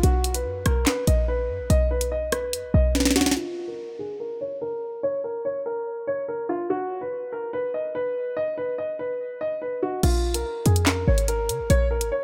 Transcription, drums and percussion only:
0.03 closed hi-hat medium
0.24 closed hi-hat medium
0.34 closed hi-hat medium
0.66 cross-stick loud
0.66 closed hi-hat medium
0.86 snare loud
0.86 clap loud
0.86 closed hi-hat loud
1.07 closed hi-hat medium
1.70 closed hi-hat medium
2.01 closed hi-hat medium
2.32 cross-stick medium
2.32 closed hi-hat medium
2.53 closed hi-hat loud
2.95 snare medium
3.00 snare medium
3.05 snare medium
3.11 snare medium
3.16 snare medium
3.16 closed hi-hat medium
3.21 snare medium
3.26 snare loud
3.26 closed hi-hat medium
3.31 snare loud
3.37 closed hi-hat soft
10.03 closed hi-hat medium
10.03 crash medium
10.34 closed hi-hat medium
10.66 closed hi-hat medium
10.76 closed hi-hat medium
10.86 snare loud
10.86 clap loud
11.18 closed hi-hat medium
11.28 closed hi-hat medium
11.49 closed hi-hat medium
11.70 closed hi-hat medium
12.01 closed hi-hat medium

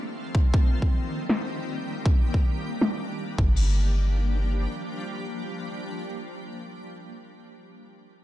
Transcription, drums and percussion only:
0.35 kick medium
0.54 kick loud
0.82 kick medium
1.29 snare loud
2.06 kick loud
2.34 kick medium
2.81 snare loud
3.38 kick loud

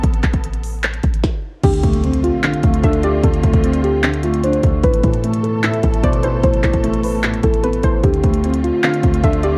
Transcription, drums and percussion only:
0.04 kick loud
0.04 closed hi-hat medium
0.14 closed hi-hat medium
0.24 kick loud
0.24 clap medium
0.24 closed hi-hat medium
0.34 kick loud
0.34 closed hi-hat medium
0.44 closed hi-hat medium
0.54 closed hi-hat medium
0.64 closed hi-hat medium
0.64 open hi-hat medium
0.84 clap loud
0.84 closed hi-hat medium
0.94 closed hi-hat medium
1.03 kick loud
1.03 closed hi-hat medium
1.14 closed hi-hat medium
1.24 kick loud
1.24 snare medium
1.63 kick loud
1.63 closed hi-hat medium
1.63 crash loud
1.74 closed hi-hat medium
1.83 kick loud
1.83 closed hi-hat medium
1.94 closed hi-hat medium
2.04 closed hi-hat medium
2.14 closed hi-hat medium
2.24 closed hi-hat medium
2.44 clap loud
2.44 closed hi-hat medium
2.54 closed hi-hat medium
2.63 kick loud
2.63 closed hi-hat medium
2.74 closed hi-hat medium
2.84 kick loud
2.84 closed hi-hat medium
2.93 closed hi-hat medium
3.03 closed hi-hat medium
3.24 kick loud
3.24 closed hi-hat medium
3.34 closed hi-hat medium
3.44 kick loud
3.44 closed hi-hat medium
3.54 kick loud
3.54 closed hi-hat medium
3.64 closed hi-hat medium
3.74 closed hi-hat medium
3.84 closed hi-hat medium
4.04 clap loud
4.04 closed hi-hat medium
4.14 closed hi-hat medium
4.23 closed hi-hat medium
4.34 closed hi-hat medium
4.44 closed hi-hat medium
4.53 closed hi-hat medium
4.63 kick loud
4.63 closed hi-hat medium
4.84 kick loud
4.84 closed hi-hat medium
4.94 closed hi-hat medium
5.04 kick loud
5.04 closed hi-hat medium
5.14 closed hi-hat medium
5.24 closed hi-hat medium
5.34 closed hi-hat medium
5.44 closed hi-hat medium
5.64 clap loud
5.64 closed hi-hat medium
5.74 closed hi-hat medium
5.83 kick loud
5.83 closed hi-hat medium
5.94 closed hi-hat medium
6.04 kick loud
6.04 closed hi-hat medium
6.13 closed hi-hat medium
6.23 closed hi-hat medium
6.44 kick loud
6.44 closed hi-hat medium
6.54 closed hi-hat medium
6.64 kick loud
6.64 clap medium
6.64 closed hi-hat medium
6.74 kick loud
6.74 closed hi-hat medium
6.84 closed hi-hat medium
6.94 closed hi-hat medium
7.04 closed hi-hat medium
7.04 open hi-hat medium
7.24 clap loud
7.24 closed hi-hat medium
7.34 closed hi-hat medium
7.43 kick loud
7.43 closed hi-hat medium
7.54 closed hi-hat medium
7.64 closed hi-hat medium
7.73 closed hi-hat medium
7.83 kick loud
7.83 closed hi-hat medium
8.04 kick loud
8.04 closed hi-hat medium
8.14 closed hi-hat medium
8.24 kick loud
8.24 closed hi-hat medium
8.34 closed hi-hat medium
8.44 closed hi-hat medium
8.54 closed hi-hat medium
8.64 closed hi-hat medium
8.84 clap loud
8.84 closed hi-hat medium
8.94 closed hi-hat medium
9.03 kick loud
9.03 closed hi-hat medium
9.14 closed hi-hat medium
9.24 kick loud
9.24 closed hi-hat medium
9.33 closed hi-hat medium
9.43 closed hi-hat medium

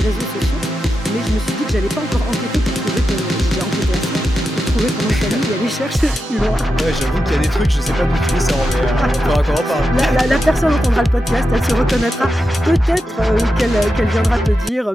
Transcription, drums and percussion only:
0.20 snare medium
0.20 closed hi-hat medium
0.42 kick medium
0.42 snare medium
0.63 snare medium
0.63 closed hi-hat medium
0.84 kick medium
0.84 snare medium
1.06 snare medium
1.06 closed hi-hat medium
1.27 kick loud
1.27 snare medium
1.27 closed hi-hat soft
1.48 snare medium
1.48 closed hi-hat medium
1.69 kick loud
1.69 snare medium
1.91 snare medium
1.91 closed hi-hat medium
2.12 kick loud
2.12 snare medium
2.33 snare medium
2.33 closed hi-hat medium
2.54 kick loud
2.54 snare medium
2.66 snare medium
2.76 snare medium
2.76 closed hi-hat medium
2.87 snare medium
2.97 kick loud
2.97 snare medium
2.97 closed hi-hat soft
3.09 snare medium
3.18 snare medium
3.18 closed hi-hat medium
3.30 snare medium
3.40 kick loud
3.40 snare loud
3.51 snare medium
3.61 snare loud
3.61 closed hi-hat medium
3.73 snare medium
3.82 kick loud
3.82 snare medium
3.94 snare medium
4.03 snare loud
4.03 closed hi-hat medium
4.15 snare medium
4.25 kick loud
4.25 snare loud
4.36 snare medium
4.46 snare loud
4.46 closed hi-hat medium
4.58 snare medium
4.67 kick medium
4.67 snare loud
4.67 closed hi-hat soft
4.79 snare medium
4.88 snare loud
4.88 closed hi-hat medium
5.00 snare medium
5.10 kick loud
5.10 snare loud
5.21 snare loud
5.31 snare loud
5.31 closed hi-hat medium
5.43 snare loud
5.95 kick loud
5.95 crash loud
6.16 closed hi-hat medium
6.59 closed hi-hat medium
6.80 cross-stick medium
6.80 snare loud
6.80 clap medium
7.01 closed hi-hat medium
7.44 kick medium
7.44 closed hi-hat medium
7.55 cross-stick medium
7.65 kick loud
7.86 closed hi-hat medium
8.29 closed hi-hat medium
8.41 cross-stick medium
8.50 snare loud
8.50 clap medium
8.71 closed hi-hat medium
8.83 cross-stick medium
9.14 closed hi-hat medium
9.26 cross-stick medium
9.35 kick loud
9.57 closed hi-hat medium
9.99 closed hi-hat medium
10.20 cross-stick medium
10.20 snare loud
10.20 clap medium
10.42 closed hi-hat medium
10.84 kick medium
10.84 closed hi-hat medium
10.96 cross-stick medium
11.06 kick loud
11.27 closed hi-hat medium
11.69 closed hi-hat medium
11.81 cross-stick medium
11.91 snare loud
11.91 clap medium
12.12 closed hi-hat medium
12.24 cross-stick medium
12.55 closed hi-hat medium
12.66 cross-stick medium
12.76 kick loud
12.97 closed hi-hat medium
13.40 closed hi-hat medium
13.61 cross-stick medium
13.61 snare loud
13.61 clap medium
13.82 closed hi-hat medium
14.25 kick medium
14.25 closed hi-hat medium
14.36 cross-stick medium
14.46 kick loud

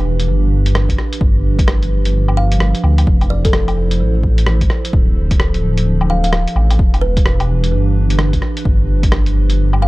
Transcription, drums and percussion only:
0.20 closed hi-hat medium
0.66 closed hi-hat medium
0.75 cross-stick loud
0.89 kick medium
0.89 closed hi-hat soft
0.99 cross-stick medium
1.13 closed hi-hat medium
1.21 kick loud
1.59 kick loud
1.59 closed hi-hat medium
1.68 cross-stick loud
1.83 closed hi-hat soft
2.05 closed hi-hat medium
2.28 low woodblock medium
2.37 low woodblock soft
2.52 closed hi-hat medium
2.60 cross-stick loud
2.75 closed hi-hat soft
2.84 low woodblock soft
2.98 closed hi-hat medium
2.98 low woodblock soft
3.07 kick loud
3.21 closed hi-hat soft
3.21 low woodblock soft
3.45 kick loud
3.45 closed hi-hat medium
3.53 cross-stick loud
3.68 closed hi-hat soft
3.68 low woodblock medium
3.91 closed hi-hat medium
4.23 kick medium
4.38 closed hi-hat medium
4.46 cross-stick loud
4.61 kick medium
4.61 closed hi-hat soft
4.70 cross-stick medium
4.85 closed hi-hat medium
4.93 kick loud
5.31 kick loud
5.31 closed hi-hat medium
5.40 cross-stick loud
5.54 closed hi-hat soft
5.78 closed hi-hat medium
6.01 low woodblock soft
6.10 low woodblock soft
6.24 closed hi-hat medium
6.33 cross-stick loud
6.48 closed hi-hat soft
6.56 low woodblock soft
6.71 closed hi-hat medium
6.71 low woodblock soft
6.79 kick loud
6.94 closed hi-hat soft
6.94 low woodblock soft
7.17 kick loud
7.17 closed hi-hat medium
7.26 cross-stick loud
7.40 closed hi-hat soft
7.40 low woodblock medium
7.64 closed hi-hat medium
8.10 closed hi-hat medium
8.19 cross-stick loud
8.33 kick medium
8.33 closed hi-hat soft
8.42 cross-stick medium
8.57 closed hi-hat medium
8.65 kick loud
9.03 kick loud
9.03 closed hi-hat medium
9.12 cross-stick loud
9.26 closed hi-hat soft
9.50 closed hi-hat medium
9.73 low woodblock medium
9.82 low woodblock soft

